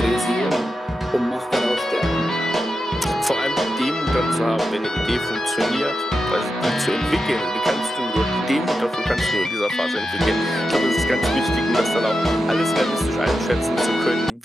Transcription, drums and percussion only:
0.00 kick loud
0.51 snare loud
0.51 crash medium
0.89 kick medium
1.00 kick medium
1.00 crash medium
1.52 snare loud
1.52 crash medium
2.03 kick loud
2.03 crash medium
2.53 snare loud
2.53 crash medium
2.92 kick medium
3.05 kick medium
3.05 crash medium
3.56 snare loud
3.56 crash medium
4.07 kick loud
4.07 crash medium
4.58 snare loud
4.58 crash medium
4.96 kick medium
5.09 kick medium
5.09 crash medium
5.60 snare loud
5.60 crash medium
6.12 kick loud
6.12 crash medium
6.63 snare loud
6.63 crash medium
7.01 kick medium
7.14 kick medium
7.14 crash medium
7.65 snare loud
7.65 crash medium
8.16 kick loud
8.16 crash medium
8.67 snare loud
8.67 crash medium
9.06 kick medium
9.18 kick loud
9.18 crash loud
10.20 kick loud
10.20 snare loud
10.20 crash loud
10.72 snare loud
10.72 open hi-hat medium
10.97 kick medium
11.22 kick loud
11.22 snare loud
11.22 open hi-hat medium
11.48 kick medium
11.74 snare loud
11.74 open hi-hat medium
12.24 kick loud
12.24 snare loud
12.24 open hi-hat medium
12.75 snare loud
12.75 open hi-hat medium
13.01 kick medium
13.26 kick loud
13.26 snare loud
13.26 open hi-hat medium
13.52 kick medium
13.77 snare loud
13.77 open hi-hat medium

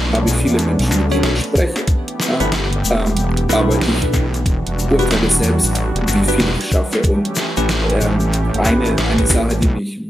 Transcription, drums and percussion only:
0.15 closed hi-hat medium
0.27 shaker loud
0.47 shaker medium
0.59 closed hi-hat medium
0.59 shaker soft
0.79 closed hi-hat medium
0.91 snare soft
0.91 shaker loud
1.12 shaker medium
1.23 snare loud
1.23 closed hi-hat medium
1.23 shaker soft
1.44 closed hi-hat medium
1.55 kick loud
1.55 shaker medium
1.76 snare medium
1.76 closed hi-hat soft
1.76 shaker medium
1.87 kick loud
1.87 closed hi-hat medium
1.87 shaker soft
2.08 closed hi-hat medium
2.20 snare medium
2.20 shaker loud
2.40 closed hi-hat soft
2.40 shaker medium
2.52 snare loud
2.52 closed hi-hat medium
2.52 shaker soft
2.73 closed hi-hat medium
2.85 shaker loud
3.06 shaker soft
3.17 closed hi-hat medium
3.17 shaker soft
3.37 closed hi-hat medium
3.49 snare soft
3.49 shaker loud
3.71 shaker medium
3.81 snare loud
3.81 closed hi-hat medium
3.81 shaker soft
4.02 kick medium
4.02 closed hi-hat medium
4.13 kick loud
4.13 snare medium
4.13 shaker loud
4.34 closed hi-hat soft
4.34 shaker medium
4.46 kick loud
4.46 closed hi-hat medium
4.46 shaker soft
4.67 closed hi-hat medium
4.79 shaker medium
4.99 closed hi-hat soft
4.99 shaker medium
5.11 snare loud
5.11 closed hi-hat medium
5.11 shaker soft
5.31 closed hi-hat medium
5.43 shaker medium
5.63 shaker medium
5.75 closed hi-hat medium
5.75 shaker soft
5.96 closed hi-hat medium
6.08 snare soft
6.08 shaker loud
6.28 shaker medium
6.39 snare loud
6.39 closed hi-hat medium
6.39 shaker soft
6.61 closed hi-hat medium
6.72 kick loud
6.72 shaker loud
6.92 snare soft
6.92 closed hi-hat soft
6.92 shaker medium
7.03 kick loud
7.03 closed hi-hat medium
7.03 shaker soft
7.25 closed hi-hat medium
7.35 snare medium
7.35 shaker loud
7.57 closed hi-hat soft
7.57 shaker medium
7.69 snare loud
7.69 closed hi-hat medium
7.69 shaker soft
7.90 closed hi-hat medium
8.01 shaker medium
8.20 shaker medium
8.33 closed hi-hat medium
8.33 shaker soft
8.54 closed hi-hat medium
8.65 kick medium
8.65 snare soft
8.65 shaker medium
8.85 shaker medium
8.98 snare loud
8.98 closed hi-hat medium
8.98 shaker soft
9.18 kick medium
9.18 closed hi-hat medium
9.29 kick loud
9.29 snare medium
9.29 shaker medium
9.50 closed hi-hat soft
9.50 shaker medium
9.61 kick loud
9.61 closed hi-hat medium
9.61 shaker soft

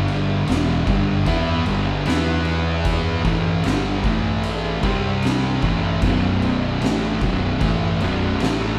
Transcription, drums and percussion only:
0.08 crash medium
0.48 snare loud
0.48 crash medium
0.87 kick loud
0.87 crash medium
1.26 kick loud
1.26 crash medium
1.66 crash medium
2.06 snare loud
2.06 crash medium
2.45 crash medium
2.85 kick loud
2.85 crash loud
3.25 kick loud
3.25 crash medium
3.64 snare loud
3.64 crash medium
4.04 kick loud
4.04 crash medium
4.43 crash medium
4.83 kick loud
4.83 crash medium
5.22 snare loud
5.22 crash medium
5.62 kick loud
5.62 crash medium
6.02 kick loud
6.02 crash medium
6.42 crash medium
6.82 snare loud
6.82 crash medium
7.21 kick loud
7.21 crash medium
7.61 kick loud
7.61 crash medium
8.00 crash medium
8.40 snare loud
8.40 crash medium

